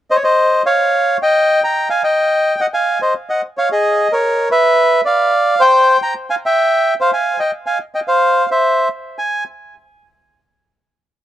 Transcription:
0.10 C5 D#5
0.16 C#5
0.24 C5 D#5
0.66 C#5 F5
1.23 D#5 G5
1.64 G5 A#5
1.90 F5 G#5
2.04 D#5 G5
2.61 D#5 F#5
2.74 F5 G#5
3.02 C5 D#5
3.29 D#5 F#5
3.57 C#5 F5
3.72 G#4 D#5
4.12 A#4 C#5
4.51 B4 E5
5.05 D5 F5
5.60 C5 G5
6.02 G5 A#5
6.30 F5 G#5
6.46 E5 G5
7.01 C5 F5
7.13 F5 G#5
7.40 D#5 G5
7.66 F5 G#5
7.95 D#5 G5
8.07 C5 F5
8.51 C5 E5
9.18 G#5

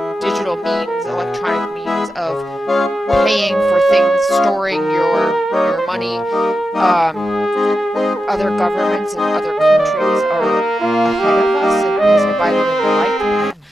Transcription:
Already playing: E3 G#4
0.21 G#3 B3 E4
0.63 G#3 B3 E4 B4
0.86 A#4
1.05 B2 G#4
1.46 G#3 B3 E4
1.85 G#3 B3 E4
2.26 C#3 G#4
2.68 G#3 C#4 F4
3.07 G#3 C#4 F4 C5
3.31 C#5
3.38 D#5
3.48 G#2 C#5
3.88 G#3 C#4 F4
4.30 G#3 C#4 F4
4.71 D#3 A#4
5.12 G3 A#3 D#4
5.51 G3 A#3 D#4 C#5
5.78 C5
5.92 A#2
5.97 A#4
6.32 G3 A#3 D#4
6.74 G3 A#3 D#4
7.15 G#2 G#4
7.55 G#3 C4 D#4
7.94 G#3 C4 D#4 C5
8.17 G#4
8.36 G#2
8.76 G#3 C4 D#4
9.16 G#3 C4 D#4 G#4
9.58 D#3 A#3 D#5
9.79 D5
9.97 G3 A#3 D#4 C5
10.40 G3 A#3 D#4 A#4
10.80 A#2 F4
11.19 G3 A#3 G4
11.24 D#4
11.60 G3 A#3 D#4 G4
11.97 G#2 D4 D#5
12.02 C4
12.18 D5
12.39 C5
12.43 G#3 C4 D#4
12.80 G#3 C4 A#4
12.84 D#4
13.20 G#2 G#4

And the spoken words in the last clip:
digital means, electronic means of paying for things, storing your your money. Um, other governments and other countries are ahead of us, and President Biden didn't like that.